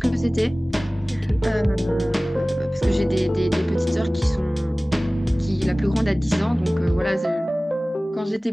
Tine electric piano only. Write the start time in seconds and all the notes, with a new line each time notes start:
0.03 F3 C4 E4
1.42 A4
1.77 F3 C4 E4
1.89 A#4
2.35 C5
2.81 A3 B3 E4 F4 B4
3.29 A4
3.75 B4
3.86 A3 B3 E4 F4
4.91 F3 A3 B3 E4
5.61 E3 A3 A#3 D4
6.66 A4
7.01 C5
7.25 E5
7.48 D5
7.71 C5
7.95 G4